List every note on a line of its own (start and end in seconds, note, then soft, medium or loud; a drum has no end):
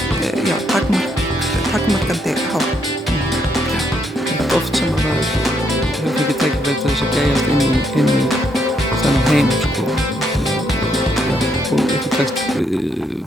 0.00 4.95 D4 medium
0.00 4.95 E4 medium
0.00 4.95 G4 medium
0.11 0.19 B1 medium
0.11 0.20 A3 medium
0.11 kick medium
0.11 tambourine soft
0.22 closed hi-hat medium
0.22 tambourine soft
0.35 snare soft
0.35 tambourine soft
0.45 0.56 G3 medium
0.45 snare soft
0.45 closed hi-hat medium
0.45 tambourine medium
0.59 closed hi-hat soft
0.59 tambourine soft
0.69 0.80 E3 medium
0.69 snare loud
0.69 clap loud
0.69 closed hi-hat medium
0.69 tambourine soft
0.82 kick medium
0.82 tambourine soft
0.93 1.03 D4 medium
0.93 snare loud
0.93 closed hi-hat medium
0.93 tambourine medium
1.07 tambourine soft
1.17 1.64 E3 medium
1.17 muted picked electric bass stroke soft
1.17 kick loud
1.17 closed hi-hat medium
1.17 tambourine soft
1.30 1.48 E1 loud
1.30 tambourine soft
1.41 open hi-hat medium
1.41 tambourine medium
1.54 1.97 E1 medium
1.54 kick medium
1.54 tambourine soft
1.65 1.75 E3 medium
1.65 snare loud
1.65 clap loud
1.65 closed hi-hat medium
1.65 tambourine soft
1.78 1.87 E4 medium
1.78 closed hi-hat soft
1.78 tambourine soft
1.89 1.99 B3 medium
1.89 snare soft
1.89 closed hi-hat medium
1.89 tambourine medium
2.02 2.10 B1 medium
2.02 2.10 A3 medium
2.02 kick medium
2.02 tambourine soft
2.13 closed hi-hat medium
2.13 tambourine soft
2.26 snare soft
2.26 tambourine soft
2.36 2.46 G3 medium
2.36 snare soft
2.36 closed hi-hat medium
2.36 tambourine medium
2.49 closed hi-hat soft
2.49 tambourine soft
2.60 2.70 E3 medium
2.60 snare loud
2.60 clap loud
2.60 closed hi-hat medium
2.60 tambourine soft
2.73 kick medium
2.73 tambourine soft
2.84 2.94 D4 medium
2.84 closed hi-hat medium
2.84 tambourine medium
2.97 tambourine soft
3.06 3.54 E3 medium
3.06 muted picked electric bass stroke soft
3.06 kick loud
3.06 closed hi-hat medium
3.06 tambourine soft
3.21 3.38 E1 loud
3.21 tambourine soft
3.32 snare soft
3.32 closed hi-hat medium
3.32 tambourine medium
3.44 3.87 E1 medium
3.44 kick medium
3.44 tambourine soft
3.55 3.65 E3 medium
3.55 snare loud
3.55 clap loud
3.55 closed hi-hat medium
3.55 tambourine soft
3.68 3.77 E4 medium
3.68 tambourine soft
3.79 3.89 B3 medium
3.79 closed hi-hat medium
3.79 tambourine medium
3.92 4.00 B1 medium
3.92 4.01 A3 medium
3.92 kick medium
3.92 tambourine soft
4.03 closed hi-hat medium
4.03 tambourine soft
4.16 snare medium
4.16 tambourine soft
4.27 4.37 G3 medium
4.27 closed hi-hat medium
4.27 tambourine medium
4.39 4.48 D2 loud
4.39 snare medium
4.39 tambourine soft
4.51 4.82 B1 medium
4.51 4.61 E3 medium
4.51 clap loud
4.51 closed hi-hat medium
4.51 tambourine soft
4.63 closed hi-hat soft
4.63 tambourine soft
4.74 4.85 D4 medium
4.74 snare loud
4.74 closed hi-hat medium
4.74 tambourine medium
4.87 4.96 G1 medium
4.87 tambourine soft
4.98 12.56 A3 medium
4.98 5.45 A3 medium
4.98 12.56 G4 medium
4.98 12.56 B4 medium
4.98 12.56 C5 loud
4.98 muted picked electric bass stroke soft
4.98 kick loud
4.98 closed hi-hat medium
4.98 tambourine soft
5.11 5.29 A1 loud
5.11 tambourine soft
5.22 open hi-hat medium
5.22 tambourine medium
5.35 5.77 A1 medium
5.35 kick loud
5.35 tambourine soft
5.45 5.56 A3 medium
5.45 snare loud
5.45 clap loud
5.45 closed hi-hat medium
5.45 tambourine soft
5.59 5.67 A4 medium
5.59 closed hi-hat soft
5.59 tambourine soft
5.69 5.80 E4 medium
5.69 snare soft
5.69 closed hi-hat medium
5.69 tambourine medium
5.82 5.91 E1 medium
5.82 5.91 D4 medium
5.82 kick medium
5.82 tambourine soft
5.94 closed hi-hat medium
5.94 tambourine soft
6.06 snare medium
6.06 tambourine soft
6.17 6.27 C4 medium
6.17 snare medium
6.17 closed hi-hat medium
6.17 tambourine medium
6.29 closed hi-hat soft
6.29 tambourine soft
6.41 6.51 A3 medium
6.41 snare loud
6.41 clap loud
6.41 closed hi-hat medium
6.41 tambourine soft
6.53 kick medium
6.53 tambourine soft
6.65 6.75 G4 medium
6.65 closed hi-hat medium
6.65 tambourine medium
6.77 tambourine soft
6.88 7.35 A3 medium
6.88 muted picked electric bass stroke soft
6.88 kick loud
6.88 closed hi-hat medium
6.88 tambourine soft
7.01 7.19 A1 loud
7.01 tambourine soft
7.12 snare soft
7.12 closed hi-hat medium
7.12 tambourine medium
7.25 7.68 A1 medium
7.25 kick medium
7.25 tambourine soft
7.35 7.46 A3 medium
7.35 snare loud
7.35 clap medium
7.35 closed hi-hat medium
7.35 tambourine soft
7.49 7.58 A4 medium
7.49 tambourine soft
7.60 7.70 E4 medium
7.60 closed hi-hat medium
7.60 tambourine medium
7.73 7.82 E1 medium
7.73 7.82 D4 medium
7.73 kick medium
7.73 tambourine soft
7.84 closed hi-hat medium
7.84 tambourine soft
7.97 snare soft
7.97 tambourine soft
8.07 8.18 C4 medium
8.07 snare soft
8.07 closed hi-hat medium
8.07 tambourine medium
8.20 closed hi-hat soft
8.20 tambourine soft
8.31 8.42 A3 medium
8.31 snare loud
8.31 clap loud
8.31 closed hi-hat medium
8.31 tambourine soft
8.44 kick medium
8.44 tambourine soft
8.55 8.66 G4 medium
8.55 snare loud
8.55 closed hi-hat medium
8.55 tambourine medium
8.69 tambourine soft
8.78 9.26 A3 medium
8.78 muted picked electric bass stroke soft
8.78 kick loud
8.78 closed hi-hat medium
8.78 tambourine soft
8.92 9.09 A1 loud
8.92 tambourine soft
9.02 open hi-hat medium
9.02 tambourine medium
9.16 9.59 A1 medium
9.16 kick loud
9.16 tambourine soft
9.26 9.37 A3 medium
9.26 snare loud
9.26 clap loud
9.26 closed hi-hat medium
9.26 tambourine soft
9.39 9.48 A4 medium
9.39 closed hi-hat soft
9.39 tambourine soft
9.50 9.61 E4 medium
9.50 closed hi-hat medium
9.50 tambourine medium
9.63 9.72 E1 medium
9.63 9.72 D4 medium
9.63 kick medium
9.63 tambourine soft
9.74 closed hi-hat medium
9.74 tambourine soft
9.87 snare medium
9.87 tambourine soft
9.98 10.08 C4 medium
9.98 kick loud
9.98 closed hi-hat medium
9.98 tambourine medium
10.12 tambourine soft
10.22 10.32 A3 medium
10.22 clap loud
10.22 open hi-hat medium
10.22 tambourine soft
10.35 kick medium
10.35 tambourine soft
10.46 10.56 G4 medium
10.46 closed hi-hat medium
10.46 tambourine medium
10.59 tambourine soft
10.69 11.16 A3 medium
10.69 muted picked electric bass stroke soft
10.69 kick loud
10.69 closed hi-hat medium
10.69 tambourine soft
10.82 11.00 A1 loud
10.82 tambourine soft
10.93 snare medium
10.93 closed hi-hat medium
10.93 tambourine medium
11.06 11.49 A1 medium
11.06 kick medium
11.06 tambourine soft
11.17 11.27 A3 medium
11.17 snare loud
11.17 clap loud
11.17 closed hi-hat medium
11.17 tambourine soft
11.30 11.39 A4 medium
11.30 tambourine soft
11.41 11.51 E4 medium
11.41 snare loud
11.41 closed hi-hat medium
11.41 tambourine medium
11.54 11.62 E1 medium
11.54 11.63 D4 medium
11.54 tambourine soft
11.64 closed hi-hat medium
11.64 tambourine soft
11.78 snare loud
11.78 closed hi-hat medium
11.78 tambourine soft
11.89 11.99 C4 medium
11.89 tambourine medium
12.01 closed hi-hat medium
12.01 tambourine soft
12.12 12.23 A3 medium
12.12 snare loud
12.12 clap loud
12.12 closed hi-hat medium
12.12 tambourine soft
12.26 tambourine soft
12.36 12.47 G4 medium
12.36 closed hi-hat medium
12.36 tambourine medium
12.49 snare loud
12.49 closed hi-hat medium
12.49 tambourine soft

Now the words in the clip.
uh, já, takmark takmarkandi hátt mm -hmm. Já, það er ekkert oft sem að maður uh, hefur fengið tækifæri til þess að gæjast inn í, inn í þennan heim sko, þannig að, já og ykkur tekst uh,